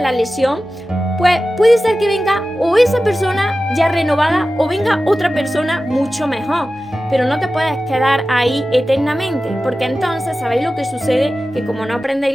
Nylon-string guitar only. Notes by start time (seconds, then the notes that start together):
Already playing: F#2 A3 A4
0.42 C#4
0.89 F#2
1.37 A3
1.87 A4
2.35 D#4
2.85 G2
3.34 C#4
3.81 C#5
4.29 D#4
4.79 G#2
5.34 C4
5.90 C5
6.40 D#4
6.92 A2
7.44 A3
7.95 A4
8.46 C#4
8.96 A2
9.48 G3
9.95 G4
10.49 C#4
11.01 G#2
11.55 G#3 C#4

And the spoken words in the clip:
la lesión, pues puede ser que venga o esa persona ya renovada o venga otra persona mucho mejor. Pero no te puedes quedar ahí eternamente, porque entonces, ¿sabéis lo que sucede? Que como no aprendéis